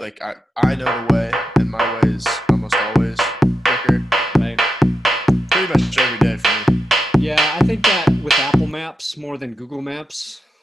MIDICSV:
0, 0, Header, 1, 2, 480
1, 0, Start_track
1, 0, Tempo, 465116
1, 652, Time_signature, 4, 2, 24, 8
1, 8992, End_track
2, 0, Start_track
2, 0, Title_t, "Drums"
2, 651, Note_on_c, 9, 36, 110
2, 755, Note_off_c, 9, 36, 0
2, 891, Note_on_c, 9, 46, 100
2, 994, Note_off_c, 9, 46, 0
2, 1131, Note_on_c, 9, 36, 113
2, 1235, Note_off_c, 9, 36, 0
2, 1371, Note_on_c, 9, 46, 86
2, 1474, Note_off_c, 9, 46, 0
2, 1612, Note_on_c, 9, 36, 117
2, 1715, Note_off_c, 9, 36, 0
2, 1852, Note_on_c, 9, 46, 102
2, 1955, Note_off_c, 9, 46, 0
2, 2092, Note_on_c, 9, 36, 109
2, 2195, Note_off_c, 9, 36, 0
2, 2332, Note_on_c, 9, 46, 92
2, 2435, Note_off_c, 9, 46, 0
2, 2571, Note_on_c, 9, 36, 116
2, 2675, Note_off_c, 9, 36, 0
2, 2811, Note_on_c, 9, 46, 106
2, 2914, Note_off_c, 9, 46, 0
2, 3052, Note_on_c, 9, 36, 115
2, 3155, Note_off_c, 9, 36, 0
2, 3292, Note_on_c, 9, 46, 94
2, 3395, Note_off_c, 9, 46, 0
2, 3532, Note_on_c, 9, 36, 118
2, 3635, Note_off_c, 9, 36, 0
2, 3772, Note_on_c, 9, 46, 106
2, 3875, Note_off_c, 9, 46, 0
2, 4012, Note_on_c, 9, 36, 110
2, 4115, Note_off_c, 9, 36, 0
2, 4252, Note_on_c, 9, 46, 90
2, 4355, Note_off_c, 9, 46, 0
2, 4492, Note_on_c, 9, 36, 117
2, 4595, Note_off_c, 9, 36, 0
2, 4732, Note_on_c, 9, 46, 111
2, 4836, Note_off_c, 9, 46, 0
2, 4972, Note_on_c, 9, 36, 121
2, 5075, Note_off_c, 9, 36, 0
2, 5212, Note_on_c, 9, 46, 94
2, 5315, Note_off_c, 9, 46, 0
2, 5452, Note_on_c, 9, 36, 125
2, 5555, Note_off_c, 9, 36, 0
2, 5692, Note_on_c, 9, 46, 107
2, 5795, Note_off_c, 9, 46, 0
2, 5932, Note_on_c, 9, 36, 112
2, 6035, Note_off_c, 9, 36, 0
2, 6172, Note_on_c, 9, 46, 90
2, 6275, Note_off_c, 9, 46, 0
2, 6412, Note_on_c, 9, 36, 115
2, 6515, Note_off_c, 9, 36, 0
2, 6652, Note_on_c, 9, 46, 104
2, 6755, Note_off_c, 9, 46, 0
2, 6892, Note_on_c, 9, 36, 117
2, 6995, Note_off_c, 9, 36, 0
2, 7132, Note_on_c, 9, 46, 94
2, 7235, Note_off_c, 9, 46, 0
2, 7372, Note_on_c, 9, 36, 120
2, 7475, Note_off_c, 9, 36, 0
2, 7612, Note_on_c, 9, 46, 107
2, 7715, Note_off_c, 9, 46, 0
2, 7851, Note_on_c, 9, 36, 117
2, 7955, Note_off_c, 9, 36, 0
2, 8092, Note_on_c, 9, 46, 97
2, 8196, Note_off_c, 9, 46, 0
2, 8331, Note_on_c, 9, 36, 114
2, 8435, Note_off_c, 9, 36, 0
2, 8572, Note_on_c, 9, 46, 102
2, 8675, Note_off_c, 9, 46, 0
2, 8811, Note_on_c, 9, 36, 118
2, 8915, Note_off_c, 9, 36, 0
2, 8992, End_track
0, 0, End_of_file